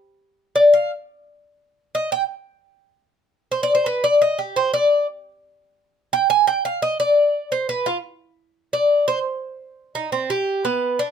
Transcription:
0.56 D5
0.73 F5
1.95 D#5
2.12 G5
3.52 C5
3.63 D5
3.75 C5
3.86 B4
4.04 D5
4.22 D#5
4.39 G4
4.56 C5
4.74 D5
6.13 G5
6.30 G#5
6.47 G5
6.65 F5
6.82 D#5
7.00 D5
7.52 C5
7.69 B4
7.86 F4
8.73 D5
9.08 C5
9.95 D#4
10.12 C4
10.30 G4
10.65 B3
10.99 D4

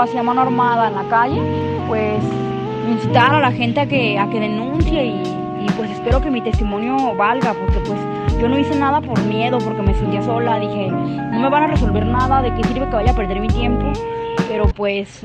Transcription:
Already playing: C#3 F#3 G#3 A#3 D#4
0.04 A#4
0.43 C#3 F#3 G#3
0.47 A#3 F#4
0.91 G#4
1.30 F#2 C#3 F#3 A#3
1.35 B3 D#4 A#4
1.79 F#4
2.16 B2 G3 A3
2.21 C3 B3 E4 G4
2.66 A4
3.04 B2 F#3 G#3
3.08 A#2 D#4 B4
3.90 C#3 F3 G#3
3.95 B3 D4 F4
4.74 C#3 F#3
4.80 G#3 A#3 F#4, kick, closed hi-hat
4.87 D#4
5.25 closed hi-hat
5.68 snare, clap, closed hi-hat
6.11 kick, closed hi-hat
6.53 kick, closed hi-hat
6.58 G#4
6.98 A#4, closed hi-hat
7.42 snare, clap, closed hi-hat
7.68 kick, snare
7.81 C#3 F#3 G#3
7.85 A#3 D#4 G#4, closed hi-hat
8.25 F#2 C#3 F#3 A#3, kick
8.29 B3 D#4 A#4, closed hi-hat
8.72 closed hi-hat
9.12 C3 G3 A3
9.16 B3 E4 A4, snare, clap, closed hi-hat
9.60 closed hi-hat
9.87 kick
9.99 B2 F#3 G#3
10.04 A#3 D#4 G#4
10.45 D#5
10.86 C#3 F3 G#3 F5
10.91 B3 D4 F4
11.18 G#5
11.32 F4 A#5
11.71 C#3 F#3
11.76 F#1 G#3 F#4, kick, closed hi-hat
11.80 A#3 D#4
12.20 closed hi-hat
12.63 snare, clap, closed hi-hat
13.06 kick, closed hi-hat
13.49 G#1 G#4, kick, closed hi-hat
13.95 A#4, closed hi-hat
14.38 snare, clap, closed hi-hat
14.64 kick, snare

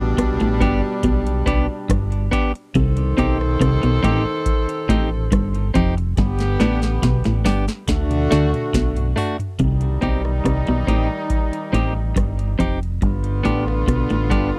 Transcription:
Already playing: A1 B2 G3 D4
0.17 B1 B2, kick, cross-stick, closed hi-hat
0.40 A1 A2, closed hi-hat
0.60 G1 G2 B3 D4 G4, kick, closed hi-hat
1.03 B1 B2, kick, closed hi-hat
1.27 closed hi-hat
1.46 B1 B2 B3 D4 G4, kick, closed hi-hat
1.89 G1 G2, kick, cross-stick, closed hi-hat
2.12 closed hi-hat
2.31 B3 D4 G4, kick, closed hi-hat
2.55 closed hi-hat
2.75 C2 C3 D#3 A4 C5, kick, closed hi-hat
2.97 closed hi-hat
3.17 B1 B2 C4 D#4 G4, kick, closed hi-hat
3.41 cross-stick
3.60 C2 C3, kick, cross-stick, closed hi-hat
3.83 B1 B2, closed hi-hat
4.03 A1 A2 C4 D#4 G4, kick, closed hi-hat
4.46 kick, closed hi-hat
4.69 closed hi-hat
4.89 A1 A2 C4 D#4 G4, kick, closed hi-hat
5.32 G1 G2, kick, cross-stick, closed hi-hat
5.55 closed hi-hat
5.74 F1 F2 C4 D#4 G4, kick, closed hi-hat
5.97 muted clean electric guitar stroke, closed hi-hat
6.17 G1 G2 D3 B3 G4, kick, snare, closed hi-hat
6.39 snare, closed hi-hat
6.60 A1 A2 B3 D4 G4, snare, closed hi-hat
6.82 snare, closed hi-hat
7.02 B1 B2, kick, snare, closed hi-hat
7.24 A1 A2, snare, closed hi-hat
7.45 G1 G2 B3 D4 G4, snare, open hi-hat
7.68 muted clean electric guitar stroke, snare, closed hi-hat
7.88 D2 D3 A3 F#4, kick, snare, closed hi-hat
8.11 closed hi-hat, mid tom
8.31 D2 D3 A3 D4 F#4, snare, closed hi-hat
8.54 closed hi-hat, mid tom
8.74 B1 B2, kick, snare, closed hi-hat
8.96 closed hi-hat, floor tom
9.16 A3 D4 F#4, floor tom, open hi-hat
9.39 closed hi-hat, floor tom
9.59 C2 C3 D#3 G3 D#4, kick, closed hi-hat
9.81 closed hi-hat
10.01 B1 B2 C4 D#4 G4, kick, closed hi-hat
10.25 cross-stick
10.44 C2 C3, kick, cross-stick, closed hi-hat
10.67 B1 B2, closed hi-hat
10.87 A1 A2 C4 D#4 G4, kick, closed hi-hat
11.30 kick, closed hi-hat
11.53 closed hi-hat
11.73 A1 A2 C4 D#4 G4, kick, closed hi-hat
11.97 muted clean electric guitar stroke
12.16 G1 G2, kick, cross-stick, closed hi-hat
12.39 closed hi-hat
12.59 F1 F2 C4 D#4 G4, kick, closed hi-hat
12.83 closed hi-hat
13.02 G1 G2 D3 B3 F4, kick, closed hi-hat
13.24 closed hi-hat
13.43 A1 A2 B3 D4 G4, kick, closed hi-hat
13.68 cross-stick
13.87 B1 B2, kick, cross-stick, closed hi-hat
14.10 A1 A2, closed hi-hat
14.30 G1 G2 B3 D4 G4, kick, closed hi-hat

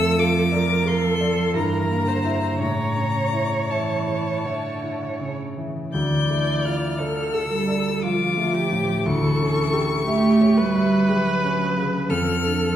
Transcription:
Already playing: F2 F3 A3 A4 E6
0.18 F4 D6
0.52 A#4 D5
0.85 A4 C6
1.04 A4
1.21 D5
1.54 G2 E3 A#4 A#5
1.90 A#3
2.05 D3 C5
2.24 E4 E5
2.58 A2 C#3 C#5 A#5
2.96 C#4
3.33 E4
3.69 E3 E5 A5
4.08 C#5
4.45 D3 E5
4.83 E4
5.20 C#3 C#4
5.57 E3
5.93 D2 E3 D5 G6
6.30 A3
6.65 F4 F6
6.99 D3 A4 D5
7.33 A4 E6
7.51 G3
7.68 D5
8.02 F3 F4 D6
8.37 A3
8.54 G4
8.72 A2
9.05 D2 E3 A4 C#6
9.40 C#4
9.73 G4
10.06 A3 G4 E5
10.41 C#5
10.57 G3 B4
10.75 E5
11.09 F#3 G4
11.43 C#4
11.77 C#3
12.10 F2 F3 A4 F6
12.45 D4

